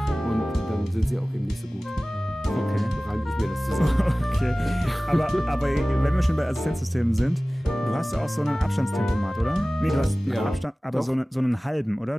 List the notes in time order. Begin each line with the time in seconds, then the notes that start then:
Already playing: G#4
0.07 D#2 F#3 B3 C#4 E4 G#4, kick, ride
0.12 G4
0.38 F3 A#3 C4 D#4 G4
0.55 F2, kick, hi-hat pedal, ride
0.86 ride
1.02 C3, kick, ride
1.50 A#2, kick, hi-hat pedal, ride
1.82 C5, ride
1.97 A2, kick, ride
2.03 D#5
2.13 G2
2.28 D#2
2.44 G2 G3 A3 C4 D#4 A4, kick, hi-hat pedal, ride
2.49 C5
2.76 snare
2.91 D2, kick, ride
3.25 A#4
3.39 C2 C5, kick, hi-hat pedal, ride
3.70 G3 A#3 D4 F4 A4, ride
3.86 A#1, kick, ride
4.21 D5
4.34 G1, kick, hi-hat pedal, ride
4.38 F5
4.66 snare
4.81 A1 D5, kick, ride
5.29 A#1, kick, hi-hat pedal, ride
5.61 C5, ride
5.75 C2 G3 C4 D4 D#4 A#4, kick, ride
5.81 D5
6.23 D#2, kick, hi-hat pedal, ride
6.55 G3 D4 D#4 F4 A4, ride
6.71 F2, kick
7.18 C3, kick, hi-hat pedal, ride
7.65 A#2 G3 C4 D4 F4 A#4 D5, kick, ride
8.13 A2 C5, kick, hi-hat pedal, ride
8.46 A4, ride
8.61 G2 A#4, kick, ride
8.92 G3 A#3 D4 F4 A4
8.97 B4
9.08 F2, kick, hi-hat pedal, ride
9.15 C5
9.40 D5, kick
9.56 D#2, kick, ride
9.62 D#5
9.88 G3 C4 D4 D#4 A#4, snare
10.03 G2, kick, hi-hat pedal, ride
10.35 F3 A3 C4 D#4 C5, ride
10.52 F2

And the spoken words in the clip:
und dann sind sie auch eben nicht so gut. So okay. reime ich mir das zusammen. Okay. Aber, aber wenn wir schon bei Assistenzsystemen sind, du hast auch so einen Abstandstempomat, oder? Nee, du hast einen ja, Abstand, aber so, eine, so einen halben, oder?